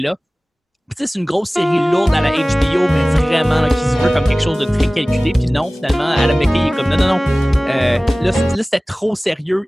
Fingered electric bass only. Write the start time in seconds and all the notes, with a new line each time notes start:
2.07 G#1
2.49 G#1
2.89 D#2
3.45 G#1
3.86 B1
3.99 F#1
4.14 G1
4.25 G#1
4.68 G#1
5.08 G#1
5.35 B1
6.16 C#2
6.44 F#1
6.85 F#1
7.26 C#2
7.80 F#1
8.22 G#1
8.35 E1
8.49 F1